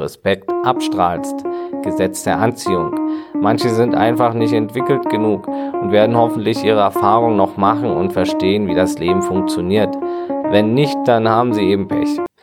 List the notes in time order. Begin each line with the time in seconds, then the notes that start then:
0.48 F4
0.76 D#4
1.17 C#4
1.45 F4
1.73 C#4
1.86 D#4
2.27 C#4
2.66 F4
2.93 D#4
3.35 D4
3.61 F4
3.88 D4
4.00 D#4
4.40 D4
4.80 F4
5.06 D#4
5.48 C#4
5.74 F4
6.01 C#4
6.15 D#4
6.56 C#4
6.96 F4
7.22 D#4
7.62 D4
7.89 F4
8.16 D4
8.29 D#4
8.69 D4
9.08 F4
9.36 D#4
9.77 C#4
10.02 F4
10.29 C#4
10.44 D#4
10.84 C#4
11.24 F4
11.51 D#4
11.91 D4
12.18 F4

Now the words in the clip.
Respekt abstrahlst. Gesetz der Anziehung. Manche sind einfach nicht entwickelt genug und werden hoffentlich ihre Erfahrung noch machen und verstehen, wie das Leben funktioniert. Wenn nicht, dann haben sie eben Pech.